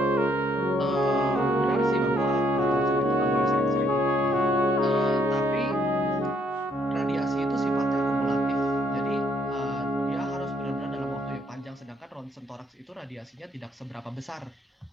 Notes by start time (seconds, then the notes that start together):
Already playing: C#2 G#3 F4 C5 C#5
0.18 A#4
0.56 F#3 F#4 C#5
0.96 G#3 G#4
1.36 A#3 F#4 A#4
1.76 A#4
2.17 G#3 F4 G#4 C#5
2.59 F#4
3.02 A#3 D#4 F#4
3.47 D#4
3.89 G#3 F4 G#4
4.33 F#4
4.78 D#4 F#4
5.26 G#4
5.72 F#3 D#4 G#4 D#5
6.21 F#4
6.71 C#2 G#3 C#4 F5